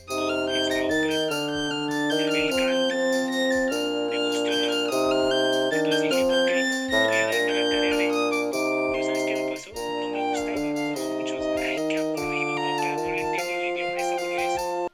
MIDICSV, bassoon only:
0, 0, Header, 1, 2, 480
1, 0, Start_track
1, 0, Tempo, 402145
1, 118, Time_signature, 3, 2, 24, 8
1, 17756, End_track
2, 0, Start_track
2, 0, Title_t, "Bassoon"
2, 0, Program_c, 0, 70
2, 118, Note_on_c, 0, 48, 65
2, 1079, Note_on_c, 0, 51, 73
2, 1097, Note_off_c, 0, 48, 0
2, 1553, Note_off_c, 0, 51, 0
2, 1560, Note_on_c, 0, 50, 67
2, 2502, Note_off_c, 0, 50, 0
2, 2523, Note_on_c, 0, 51, 69
2, 3000, Note_on_c, 0, 53, 66
2, 3018, Note_off_c, 0, 51, 0
2, 4428, Note_off_c, 0, 53, 0
2, 4435, Note_on_c, 0, 46, 69
2, 5838, Note_off_c, 0, 46, 0
2, 5868, Note_on_c, 0, 48, 84
2, 6804, Note_off_c, 0, 48, 0
2, 6824, Note_on_c, 0, 51, 81
2, 7302, Note_on_c, 0, 53, 78
2, 7320, Note_off_c, 0, 51, 0
2, 7923, Note_off_c, 0, 53, 0
2, 8259, Note_on_c, 0, 45, 78
2, 8736, Note_on_c, 0, 46, 71
2, 8754, Note_off_c, 0, 45, 0
2, 10173, Note_off_c, 0, 46, 0
2, 10180, Note_on_c, 0, 48, 73
2, 11379, Note_off_c, 0, 48, 0
2, 11648, Note_on_c, 0, 46, 54
2, 12606, Note_on_c, 0, 50, 59
2, 12624, Note_off_c, 0, 46, 0
2, 13083, Note_on_c, 0, 48, 52
2, 13101, Note_off_c, 0, 50, 0
2, 14051, Note_on_c, 0, 51, 60
2, 14069, Note_off_c, 0, 48, 0
2, 14519, Note_off_c, 0, 51, 0
2, 14526, Note_on_c, 0, 50, 55
2, 15487, Note_on_c, 0, 51, 60
2, 15505, Note_off_c, 0, 50, 0
2, 15959, Note_off_c, 0, 51, 0
2, 15966, Note_on_c, 0, 53, 59
2, 17756, Note_off_c, 0, 53, 0
2, 17756, End_track
0, 0, End_of_file